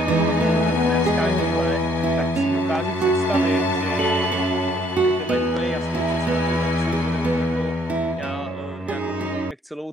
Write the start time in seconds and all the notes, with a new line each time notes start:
Already playing: E2 E3 D#4 D#5 G#5 D#7
0.08 E3 G#3
0.40 A3 B3
0.73 B3
1.05 G#3 G#4
1.22 F#3
1.38 E3 B3
2.03 E4
2.36 F#2 C#4 F#4 E5 A5
3.01 F#4
3.33 C#4
3.99 A4 F#7
4.32 C#4
4.96 F#4
5.29 E2 B3 E4 D#5 G#5
5.95 E4
6.27 B3
6.92 G#4
7.24 B3
7.90 E4
8.22 F#2 C#4 E7
8.88 D#4 G#4
9.21 C#4